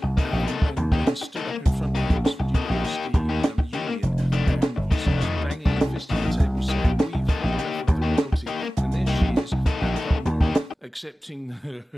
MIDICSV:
0, 0, Header, 1, 5, 480
1, 0, Start_track
1, 0, Tempo, 592885
1, 1343, Time_signature, 4, 2, 24, 8
1, 8693, End_track
2, 0, Start_track
2, 0, Title_t, "Overdriven electric guitar"
2, 0, Program_c, 0, 29
2, 138, Note_on_c, 0, 58, 62
2, 145, Note_on_c, 0, 63, 63
2, 151, Note_on_c, 0, 69, 60
2, 254, Note_off_c, 0, 69, 0
2, 258, Note_off_c, 0, 63, 0
2, 258, Note_on_c, 0, 67, 68
2, 266, Note_off_c, 0, 58, 0
2, 268, Note_on_c, 0, 63, 61
2, 276, Note_on_c, 0, 58, 50
2, 367, Note_off_c, 0, 58, 0
2, 376, Note_off_c, 0, 63, 0
2, 377, Note_on_c, 0, 58, 99
2, 385, Note_off_c, 0, 67, 0
2, 386, Note_on_c, 0, 63, 103
2, 395, Note_on_c, 0, 69, 103
2, 539, Note_off_c, 0, 58, 0
2, 544, Note_off_c, 0, 63, 0
2, 549, Note_off_c, 0, 69, 0
2, 744, Note_on_c, 0, 67, 60
2, 750, Note_on_c, 0, 63, 54
2, 758, Note_on_c, 0, 58, 56
2, 853, Note_off_c, 0, 58, 0
2, 859, Note_off_c, 0, 63, 0
2, 863, Note_off_c, 0, 67, 0
2, 1098, Note_on_c, 0, 58, 74
2, 1104, Note_on_c, 0, 63, 83
2, 1110, Note_on_c, 0, 69, 77
2, 1217, Note_off_c, 0, 69, 0
2, 1221, Note_off_c, 0, 63, 0
2, 1260, Note_off_c, 0, 58, 0
2, 1577, Note_on_c, 0, 58, 77
2, 1584, Note_on_c, 0, 63, 85
2, 1593, Note_on_c, 0, 67, 100
2, 1739, Note_off_c, 0, 58, 0
2, 1743, Note_off_c, 0, 63, 0
2, 1747, Note_off_c, 0, 67, 0
2, 2060, Note_on_c, 0, 58, 65
2, 2066, Note_on_c, 0, 63, 64
2, 2073, Note_on_c, 0, 69, 62
2, 2176, Note_off_c, 0, 69, 0
2, 2179, Note_off_c, 0, 63, 0
2, 2179, Note_on_c, 0, 67, 67
2, 2184, Note_off_c, 0, 58, 0
2, 2189, Note_on_c, 0, 63, 62
2, 2193, Note_on_c, 0, 58, 55
2, 2293, Note_off_c, 0, 58, 0
2, 2298, Note_off_c, 0, 63, 0
2, 2303, Note_on_c, 0, 58, 90
2, 2305, Note_off_c, 0, 67, 0
2, 2308, Note_on_c, 0, 63, 80
2, 2316, Note_on_c, 0, 67, 100
2, 2462, Note_off_c, 0, 58, 0
2, 2464, Note_off_c, 0, 63, 0
2, 2468, Note_off_c, 0, 67, 0
2, 2663, Note_on_c, 0, 67, 60
2, 2670, Note_on_c, 0, 63, 55
2, 2679, Note_on_c, 0, 58, 46
2, 2777, Note_off_c, 0, 58, 0
2, 2782, Note_off_c, 0, 63, 0
2, 2787, Note_off_c, 0, 67, 0
2, 3021, Note_on_c, 0, 58, 82
2, 3029, Note_on_c, 0, 63, 88
2, 3033, Note_on_c, 0, 67, 97
2, 3135, Note_off_c, 0, 67, 0
2, 3145, Note_off_c, 0, 63, 0
2, 3181, Note_off_c, 0, 58, 0
2, 3499, Note_on_c, 0, 51, 76
2, 3508, Note_on_c, 0, 57, 95
2, 3512, Note_on_c, 0, 62, 89
2, 3660, Note_off_c, 0, 51, 0
2, 3664, Note_off_c, 0, 57, 0
2, 3666, Note_off_c, 0, 62, 0
2, 3972, Note_on_c, 0, 51, 67
2, 3981, Note_on_c, 0, 57, 67
2, 3986, Note_on_c, 0, 63, 70
2, 4091, Note_off_c, 0, 57, 0
2, 4092, Note_off_c, 0, 63, 0
2, 4095, Note_on_c, 0, 62, 57
2, 4097, Note_off_c, 0, 51, 0
2, 4101, Note_on_c, 0, 57, 59
2, 4107, Note_on_c, 0, 51, 50
2, 4208, Note_off_c, 0, 51, 0
2, 4217, Note_off_c, 0, 57, 0
2, 4217, Note_on_c, 0, 51, 76
2, 4223, Note_off_c, 0, 62, 0
2, 4227, Note_on_c, 0, 57, 81
2, 4232, Note_on_c, 0, 63, 94
2, 4379, Note_off_c, 0, 51, 0
2, 4384, Note_off_c, 0, 57, 0
2, 4386, Note_off_c, 0, 63, 0
2, 4578, Note_on_c, 0, 62, 63
2, 4583, Note_on_c, 0, 57, 68
2, 4592, Note_on_c, 0, 51, 47
2, 4691, Note_off_c, 0, 51, 0
2, 4698, Note_off_c, 0, 57, 0
2, 4702, Note_off_c, 0, 62, 0
2, 4936, Note_on_c, 0, 51, 70
2, 4947, Note_on_c, 0, 57, 77
2, 4950, Note_on_c, 0, 63, 91
2, 5055, Note_off_c, 0, 63, 0
2, 5060, Note_off_c, 0, 57, 0
2, 5098, Note_off_c, 0, 51, 0
2, 5412, Note_on_c, 0, 58, 89
2, 5421, Note_on_c, 0, 63, 92
2, 5428, Note_on_c, 0, 67, 105
2, 5576, Note_off_c, 0, 58, 0
2, 5581, Note_off_c, 0, 63, 0
2, 5585, Note_off_c, 0, 67, 0
2, 5898, Note_on_c, 0, 58, 59
2, 5906, Note_on_c, 0, 63, 65
2, 5911, Note_on_c, 0, 69, 76
2, 6012, Note_off_c, 0, 63, 0
2, 6012, Note_off_c, 0, 69, 0
2, 6016, Note_on_c, 0, 67, 66
2, 6021, Note_off_c, 0, 58, 0
2, 6022, Note_on_c, 0, 63, 59
2, 6031, Note_on_c, 0, 58, 48
2, 6126, Note_off_c, 0, 58, 0
2, 6135, Note_off_c, 0, 63, 0
2, 6135, Note_on_c, 0, 58, 79
2, 6139, Note_off_c, 0, 67, 0
2, 6145, Note_on_c, 0, 63, 90
2, 6149, Note_on_c, 0, 67, 107
2, 6299, Note_off_c, 0, 58, 0
2, 6303, Note_off_c, 0, 63, 0
2, 6305, Note_off_c, 0, 67, 0
2, 6492, Note_on_c, 0, 67, 57
2, 6499, Note_on_c, 0, 63, 56
2, 6507, Note_on_c, 0, 58, 56
2, 6607, Note_off_c, 0, 58, 0
2, 6612, Note_off_c, 0, 63, 0
2, 6616, Note_off_c, 0, 67, 0
2, 6854, Note_on_c, 0, 58, 76
2, 6865, Note_on_c, 0, 63, 86
2, 6870, Note_on_c, 0, 67, 94
2, 6973, Note_off_c, 0, 67, 0
2, 6985, Note_off_c, 0, 63, 0
2, 7018, Note_off_c, 0, 58, 0
2, 7343, Note_on_c, 0, 58, 86
2, 7352, Note_on_c, 0, 63, 94
2, 7359, Note_on_c, 0, 67, 84
2, 7503, Note_off_c, 0, 58, 0
2, 7508, Note_off_c, 0, 63, 0
2, 7511, Note_off_c, 0, 67, 0
2, 7819, Note_on_c, 0, 58, 66
2, 7827, Note_on_c, 0, 63, 72
2, 7834, Note_on_c, 0, 69, 77
2, 7940, Note_off_c, 0, 69, 0
2, 7943, Note_off_c, 0, 63, 0
2, 7943, Note_on_c, 0, 67, 59
2, 7947, Note_off_c, 0, 58, 0
2, 7953, Note_on_c, 0, 63, 57
2, 7957, Note_on_c, 0, 58, 53
2, 8048, Note_off_c, 0, 58, 0
2, 8056, Note_off_c, 0, 63, 0
2, 8057, Note_on_c, 0, 58, 90
2, 8065, Note_on_c, 0, 63, 103
2, 8069, Note_off_c, 0, 67, 0
2, 8073, Note_on_c, 0, 69, 95
2, 8221, Note_off_c, 0, 58, 0
2, 8225, Note_off_c, 0, 63, 0
2, 8229, Note_off_c, 0, 69, 0
2, 8427, Note_on_c, 0, 67, 54
2, 8435, Note_on_c, 0, 63, 56
2, 8443, Note_on_c, 0, 58, 54
2, 8536, Note_off_c, 0, 58, 0
2, 8542, Note_off_c, 0, 63, 0
2, 8546, Note_off_c, 0, 67, 0
2, 8693, End_track
3, 0, Start_track
3, 0, Title_t, "Slap bass"
3, 0, Program_c, 1, 36
3, 27, Note_on_c, 1, 36, 83
3, 127, Note_off_c, 1, 36, 0
3, 266, Note_on_c, 1, 34, 83
3, 366, Note_off_c, 1, 34, 0
3, 625, Note_on_c, 1, 39, 86
3, 827, Note_off_c, 1, 39, 0
3, 1342, Note_on_c, 1, 36, 108
3, 1647, Note_off_c, 1, 36, 0
3, 1702, Note_on_c, 1, 34, 95
3, 1804, Note_off_c, 1, 34, 0
3, 1940, Note_on_c, 1, 36, 84
3, 2042, Note_off_c, 1, 36, 0
3, 2183, Note_on_c, 1, 34, 96
3, 2284, Note_off_c, 1, 34, 0
3, 2541, Note_on_c, 1, 39, 96
3, 2744, Note_off_c, 1, 39, 0
3, 3263, Note_on_c, 1, 29, 106
3, 3566, Note_off_c, 1, 29, 0
3, 3620, Note_on_c, 1, 29, 90
3, 3722, Note_off_c, 1, 29, 0
3, 3864, Note_on_c, 1, 31, 94
3, 3964, Note_off_c, 1, 31, 0
3, 4103, Note_on_c, 1, 29, 95
3, 4204, Note_off_c, 1, 29, 0
3, 4228, Note_on_c, 1, 41, 108
3, 4350, Note_off_c, 1, 41, 0
3, 4350, Note_on_c, 1, 39, 71
3, 4448, Note_off_c, 1, 39, 0
3, 4582, Note_on_c, 1, 36, 86
3, 4683, Note_off_c, 1, 36, 0
3, 4708, Note_on_c, 1, 36, 86
3, 4807, Note_off_c, 1, 36, 0
3, 4946, Note_on_c, 1, 33, 87
3, 5046, Note_off_c, 1, 33, 0
3, 5066, Note_on_c, 1, 34, 79
3, 5166, Note_off_c, 1, 34, 0
3, 5181, Note_on_c, 1, 36, 111
3, 5486, Note_off_c, 1, 36, 0
3, 5541, Note_on_c, 1, 34, 94
3, 5643, Note_off_c, 1, 34, 0
3, 5784, Note_on_c, 1, 36, 84
3, 5885, Note_off_c, 1, 36, 0
3, 6022, Note_on_c, 1, 34, 86
3, 6124, Note_off_c, 1, 34, 0
3, 6381, Note_on_c, 1, 39, 77
3, 6585, Note_off_c, 1, 39, 0
3, 7102, Note_on_c, 1, 36, 119
3, 7408, Note_off_c, 1, 36, 0
3, 7462, Note_on_c, 1, 34, 97
3, 7565, Note_off_c, 1, 34, 0
3, 7704, Note_on_c, 1, 36, 78
3, 7806, Note_off_c, 1, 36, 0
3, 7947, Note_on_c, 1, 34, 80
3, 8048, Note_off_c, 1, 34, 0
3, 8301, Note_on_c, 1, 39, 90
3, 8507, Note_off_c, 1, 39, 0
3, 8693, End_track
4, 0, Start_track
4, 0, Title_t, "Muted overdriven electric guitar strokes"
4, 20, Note_on_c, 9, 29, 45
4, 101, Note_off_c, 9, 29, 0
4, 621, Note_on_c, 9, 29, 44
4, 702, Note_off_c, 9, 29, 0
4, 863, Note_on_c, 9, 29, 38
4, 944, Note_off_c, 9, 29, 0
4, 983, Note_on_c, 9, 29, 41
4, 1064, Note_off_c, 9, 29, 0
4, 1221, Note_on_c, 9, 29, 43
4, 1302, Note_off_c, 9, 29, 0
4, 1820, Note_on_c, 9, 29, 39
4, 1901, Note_off_c, 9, 29, 0
4, 1939, Note_on_c, 9, 29, 44
4, 2020, Note_off_c, 9, 29, 0
4, 2543, Note_on_c, 9, 29, 38
4, 2624, Note_off_c, 9, 29, 0
4, 2787, Note_on_c, 9, 29, 40
4, 2868, Note_off_c, 9, 29, 0
4, 2906, Note_on_c, 9, 29, 44
4, 2987, Note_off_c, 9, 29, 0
4, 3144, Note_on_c, 9, 29, 52
4, 3225, Note_off_c, 9, 29, 0
4, 3739, Note_on_c, 9, 29, 43
4, 3820, Note_off_c, 9, 29, 0
4, 3855, Note_on_c, 9, 29, 44
4, 3936, Note_off_c, 9, 29, 0
4, 4453, Note_on_c, 9, 29, 34
4, 4534, Note_off_c, 9, 29, 0
4, 4701, Note_on_c, 9, 29, 36
4, 4782, Note_off_c, 9, 29, 0
4, 4825, Note_on_c, 9, 29, 48
4, 4906, Note_off_c, 9, 29, 0
4, 5059, Note_on_c, 9, 29, 54
4, 5140, Note_off_c, 9, 29, 0
4, 5660, Note_on_c, 9, 29, 43
4, 5741, Note_off_c, 9, 29, 0
4, 5774, Note_on_c, 9, 29, 43
4, 5855, Note_off_c, 9, 29, 0
4, 6376, Note_on_c, 9, 29, 45
4, 6457, Note_off_c, 9, 29, 0
4, 6616, Note_on_c, 9, 29, 38
4, 6697, Note_off_c, 9, 29, 0
4, 6740, Note_on_c, 9, 29, 38
4, 6821, Note_off_c, 9, 29, 0
4, 6983, Note_on_c, 9, 29, 48
4, 7064, Note_off_c, 9, 29, 0
4, 7586, Note_on_c, 9, 29, 38
4, 7667, Note_off_c, 9, 29, 0
4, 7708, Note_on_c, 9, 29, 49
4, 7789, Note_off_c, 9, 29, 0
4, 8307, Note_on_c, 9, 29, 42
4, 8388, Note_off_c, 9, 29, 0
4, 8545, Note_on_c, 9, 29, 37
4, 8626, Note_off_c, 9, 29, 0
4, 8667, Note_on_c, 9, 29, 50
4, 8693, Note_off_c, 9, 29, 0
4, 8693, End_track
5, 0, Start_track
5, 0, Title_t, "Drums"
5, 142, Note_on_c, 9, 36, 87
5, 145, Note_on_c, 9, 42, 79
5, 223, Note_off_c, 9, 36, 0
5, 226, Note_off_c, 9, 42, 0
5, 268, Note_on_c, 9, 38, 36
5, 349, Note_off_c, 9, 38, 0
5, 387, Note_on_c, 9, 42, 85
5, 467, Note_off_c, 9, 42, 0
5, 501, Note_on_c, 9, 36, 88
5, 582, Note_off_c, 9, 36, 0
5, 622, Note_on_c, 9, 42, 80
5, 703, Note_off_c, 9, 42, 0
5, 743, Note_on_c, 9, 36, 97
5, 752, Note_on_c, 9, 38, 38
5, 824, Note_off_c, 9, 36, 0
5, 833, Note_off_c, 9, 38, 0
5, 863, Note_on_c, 9, 42, 104
5, 869, Note_on_c, 9, 38, 115
5, 944, Note_off_c, 9, 42, 0
5, 950, Note_off_c, 9, 38, 0
5, 992, Note_on_c, 9, 38, 42
5, 1073, Note_off_c, 9, 38, 0
5, 1106, Note_on_c, 9, 42, 77
5, 1187, Note_off_c, 9, 42, 0
5, 1340, Note_on_c, 9, 42, 104
5, 1343, Note_on_c, 9, 36, 95
5, 1421, Note_off_c, 9, 42, 0
5, 1424, Note_off_c, 9, 36, 0
5, 1468, Note_on_c, 9, 38, 34
5, 1549, Note_off_c, 9, 38, 0
5, 1584, Note_on_c, 9, 42, 76
5, 1665, Note_off_c, 9, 42, 0
5, 1702, Note_on_c, 9, 36, 93
5, 1704, Note_on_c, 9, 42, 50
5, 1783, Note_off_c, 9, 36, 0
5, 1785, Note_off_c, 9, 42, 0
5, 1822, Note_on_c, 9, 42, 90
5, 1830, Note_on_c, 9, 38, 127
5, 1903, Note_off_c, 9, 42, 0
5, 1911, Note_off_c, 9, 38, 0
5, 2059, Note_on_c, 9, 36, 85
5, 2060, Note_on_c, 9, 42, 77
5, 2140, Note_off_c, 9, 36, 0
5, 2141, Note_off_c, 9, 42, 0
5, 2188, Note_on_c, 9, 38, 35
5, 2269, Note_off_c, 9, 38, 0
5, 2303, Note_on_c, 9, 42, 81
5, 2384, Note_off_c, 9, 42, 0
5, 2542, Note_on_c, 9, 36, 96
5, 2542, Note_on_c, 9, 42, 78
5, 2623, Note_off_c, 9, 36, 0
5, 2623, Note_off_c, 9, 42, 0
5, 2780, Note_on_c, 9, 42, 110
5, 2786, Note_on_c, 9, 38, 110
5, 2861, Note_off_c, 9, 42, 0
5, 2867, Note_off_c, 9, 38, 0
5, 2899, Note_on_c, 9, 36, 95
5, 2980, Note_off_c, 9, 36, 0
5, 3020, Note_on_c, 9, 42, 75
5, 3101, Note_off_c, 9, 42, 0
5, 3147, Note_on_c, 9, 38, 40
5, 3228, Note_off_c, 9, 38, 0
5, 3261, Note_on_c, 9, 42, 89
5, 3342, Note_off_c, 9, 42, 0
5, 3383, Note_on_c, 9, 42, 52
5, 3389, Note_on_c, 9, 38, 33
5, 3463, Note_off_c, 9, 42, 0
5, 3470, Note_off_c, 9, 38, 0
5, 3501, Note_on_c, 9, 42, 72
5, 3582, Note_off_c, 9, 42, 0
5, 3621, Note_on_c, 9, 36, 86
5, 3622, Note_on_c, 9, 42, 56
5, 3702, Note_off_c, 9, 36, 0
5, 3703, Note_off_c, 9, 42, 0
5, 3739, Note_on_c, 9, 42, 91
5, 3747, Note_on_c, 9, 38, 114
5, 3820, Note_off_c, 9, 42, 0
5, 3828, Note_off_c, 9, 38, 0
5, 3979, Note_on_c, 9, 36, 89
5, 3981, Note_on_c, 9, 42, 84
5, 4060, Note_off_c, 9, 36, 0
5, 4062, Note_off_c, 9, 42, 0
5, 4102, Note_on_c, 9, 36, 90
5, 4106, Note_on_c, 9, 38, 37
5, 4183, Note_off_c, 9, 36, 0
5, 4187, Note_off_c, 9, 38, 0
5, 4222, Note_on_c, 9, 42, 88
5, 4303, Note_off_c, 9, 42, 0
5, 4459, Note_on_c, 9, 42, 84
5, 4540, Note_off_c, 9, 42, 0
5, 4581, Note_on_c, 9, 36, 99
5, 4589, Note_on_c, 9, 38, 38
5, 4662, Note_off_c, 9, 36, 0
5, 4670, Note_off_c, 9, 38, 0
5, 4701, Note_on_c, 9, 42, 102
5, 4707, Note_on_c, 9, 38, 110
5, 4782, Note_off_c, 9, 42, 0
5, 4788, Note_off_c, 9, 38, 0
5, 4829, Note_on_c, 9, 38, 38
5, 4910, Note_off_c, 9, 38, 0
5, 4946, Note_on_c, 9, 46, 85
5, 5027, Note_off_c, 9, 46, 0
5, 5182, Note_on_c, 9, 36, 92
5, 5182, Note_on_c, 9, 42, 100
5, 5263, Note_off_c, 9, 36, 0
5, 5263, Note_off_c, 9, 42, 0
5, 5311, Note_on_c, 9, 38, 34
5, 5392, Note_off_c, 9, 38, 0
5, 5423, Note_on_c, 9, 42, 77
5, 5504, Note_off_c, 9, 42, 0
5, 5542, Note_on_c, 9, 36, 86
5, 5543, Note_on_c, 9, 42, 49
5, 5623, Note_off_c, 9, 36, 0
5, 5624, Note_off_c, 9, 42, 0
5, 5660, Note_on_c, 9, 42, 89
5, 5668, Note_on_c, 9, 38, 127
5, 5741, Note_off_c, 9, 42, 0
5, 5748, Note_off_c, 9, 38, 0
5, 5899, Note_on_c, 9, 36, 87
5, 5902, Note_on_c, 9, 42, 79
5, 5980, Note_off_c, 9, 36, 0
5, 5983, Note_off_c, 9, 42, 0
5, 6029, Note_on_c, 9, 38, 34
5, 6110, Note_off_c, 9, 38, 0
5, 6142, Note_on_c, 9, 42, 83
5, 6223, Note_off_c, 9, 42, 0
5, 6380, Note_on_c, 9, 42, 77
5, 6382, Note_on_c, 9, 36, 89
5, 6461, Note_off_c, 9, 42, 0
5, 6463, Note_off_c, 9, 36, 0
5, 6619, Note_on_c, 9, 42, 103
5, 6625, Note_on_c, 9, 38, 116
5, 6700, Note_off_c, 9, 42, 0
5, 6706, Note_off_c, 9, 38, 0
5, 6740, Note_on_c, 9, 36, 89
5, 6821, Note_off_c, 9, 36, 0
5, 6860, Note_on_c, 9, 42, 83
5, 6941, Note_off_c, 9, 42, 0
5, 6985, Note_on_c, 9, 38, 37
5, 7066, Note_off_c, 9, 38, 0
5, 7099, Note_on_c, 9, 42, 94
5, 7180, Note_off_c, 9, 42, 0
5, 7219, Note_on_c, 9, 42, 46
5, 7225, Note_on_c, 9, 38, 36
5, 7300, Note_off_c, 9, 42, 0
5, 7306, Note_off_c, 9, 38, 0
5, 7337, Note_on_c, 9, 42, 70
5, 7418, Note_off_c, 9, 42, 0
5, 7461, Note_on_c, 9, 36, 90
5, 7542, Note_off_c, 9, 36, 0
5, 7579, Note_on_c, 9, 42, 88
5, 7586, Note_on_c, 9, 38, 121
5, 7660, Note_off_c, 9, 42, 0
5, 7667, Note_off_c, 9, 38, 0
5, 7821, Note_on_c, 9, 36, 86
5, 7821, Note_on_c, 9, 42, 83
5, 7902, Note_off_c, 9, 36, 0
5, 7902, Note_off_c, 9, 42, 0
5, 7949, Note_on_c, 9, 38, 31
5, 8030, Note_off_c, 9, 38, 0
5, 8064, Note_on_c, 9, 42, 93
5, 8145, Note_off_c, 9, 42, 0
5, 8182, Note_on_c, 9, 36, 82
5, 8263, Note_off_c, 9, 36, 0
5, 8303, Note_on_c, 9, 42, 77
5, 8384, Note_off_c, 9, 42, 0
5, 8425, Note_on_c, 9, 36, 96
5, 8433, Note_on_c, 9, 38, 39
5, 8506, Note_off_c, 9, 36, 0
5, 8514, Note_off_c, 9, 38, 0
5, 8541, Note_on_c, 9, 42, 102
5, 8547, Note_on_c, 9, 38, 122
5, 8622, Note_off_c, 9, 42, 0
5, 8628, Note_off_c, 9, 38, 0
5, 8693, End_track
0, 0, End_of_file